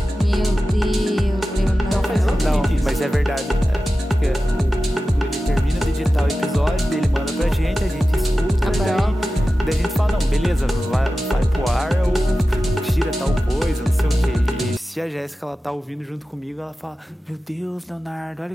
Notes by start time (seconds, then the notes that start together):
Already playing: F#3 A#3 D#4 A#4
0.09 C#4, shaker
0.20 kick, shaker
0.33 D#1 F#4, cross-stick, shaker
0.45 open hi-hat, shaker
0.58 A#3, cross-stick, shaker
0.69 D#1, kick, shaker
0.82 F#4, cross-stick, shaker
0.94 open hi-hat, shaker
1.06 C#4, shaker
1.18 D#1, kick, cross-stick, shaker
1.42 D#4, cross-stick, open hi-hat, shaker
1.55 D#1, shaker
1.67 A#3, kick, shaker
1.80 cross-stick
1.91 D#1 A#4, kick, open hi-hat, shaker
2.04 cross-stick, shaker
2.16 C#4, kick, shaker
2.28 D#1, cross-stick, shaker
2.40 D#4, open hi-hat, shaker
2.53 shaker
2.64 D#1 A#3, kick, cross-stick, shaker
2.78 shaker
2.89 A#4, cross-stick, open hi-hat, shaker
3.02 shaker
3.13 D#1 D#4 F5, kick, shaker
3.26 cross-stick
3.37 open hi-hat, shaker
3.50 D#1 A#4, cross-stick, shaker
3.62 kick, shaker
3.75 D#5, cross-stick
3.86 D#1, kick, open hi-hat, shaker
3.99 C#4, shaker
4.11 kick, cross-stick, shaker
4.24 D#1 F#4, shaker
4.35 cross-stick, open hi-hat, shaker
4.48 A#3, shaker
4.59 D#1, kick, shaker
4.72 F#4, cross-stick, shaker
4.84 open hi-hat, shaker
4.97 C#4, cross-stick, shaker
5.08 D#1, kick, shaker
5.21 cross-stick
5.33 D#4, open hi-hat, shaker
5.45 D#1, shaker
5.57 A#3, kick, cross-stick, shaker
5.70 open hi-hat, shaker
5.81 D#1 A#4, kick, cross-stick, open hi-hat, shaker
5.94 shaker
6.06 C#4, kick, shaker
6.19 C#2, cross-stick, shaker
6.30 D#5, open hi-hat, shaker
6.43 cross-stick, shaker
6.55 D#1 D#5, kick, shaker
6.67 cross-stick, shaker
6.79 A#3, open hi-hat, shaker
6.92 D#4, shaker
7.03 D#1 D#4 A#4, kick, shaker
7.16 cross-stick
7.28 open hi-hat, shaker
7.41 D#1 A#4, shaker
7.52 kick, cross-stick, shaker
7.65 D#5
7.76 D#1, kick, cross-stick, open hi-hat, shaker
7.89 C#4, shaker
8.01 kick, shaker
8.14 D#1 F#4, cross-stick, shaker
8.25 open hi-hat, shaker
8.38 A#3, cross-stick, shaker
8.50 D#1, kick, shaker
8.62 F#4, cross-stick, mid tom, shaker
8.74 mid tom, open hi-hat, shaker
8.87 C#4, shaker
8.98 D#1, kick, cross-stick, shaker
9.23 D#4, cross-stick, open hi-hat, shaker
9.36 D#1, mid tom, shaker
9.47 A#3, kick, shaker
9.60 cross-stick
9.71 D#1 A#4, kick, open hi-hat, shaker
9.84 cross-stick, shaker
9.96 C#4, kick, shaker
10.09 D#1, cross-stick, shaker
10.20 D#4, open hi-hat, shaker
10.34 shaker
10.45 D#1 A#3, kick, cross-stick, shaker
10.58 shaker
10.69 A#4, cross-stick, mid tom, open hi-hat, shaker
10.82 shaker
10.93 D#1 D#4 D#5, kick, shaker
11.06 cross-stick
11.18 open hi-hat, shaker
11.31 D#1 A#4, cross-stick, shaker
11.42 kick, shaker
11.55 D#5, cross-stick
11.67 D#1, kick, open hi-hat, shaker
11.79 C#4, shaker
11.91 kick, cross-stick, shaker
12.04 D#1 F#4, shaker
12.15 cross-stick, open hi-hat, shaker
12.28 A#3, shaker
12.40 D#1, kick, shaker
12.52 F#4, cross-stick, mid tom, shaker
12.64 mid tom, open hi-hat, shaker
12.77 C#4, cross-stick, shaker
12.88 D#1, kick, shaker
13.01 cross-stick, shaker
13.13 D#4, open hi-hat, shaker
13.26 D#1, mid tom, shaker
13.37 A#3, kick, cross-stick, shaker
13.50 open hi-hat, shaker
13.62 D#1 A#4, kick, cross-stick, open hi-hat, shaker
13.75 shaker
13.86 C#4, kick, shaker
13.99 A#1, cross-stick, shaker
14.10 A#4, open hi-hat, shaker
14.24 cross-stick, shaker
14.35 A#1 A#3, kick, shaker
14.48 cross-stick, shaker
14.59 F#4, mid tom, open hi-hat, shaker
14.73 shaker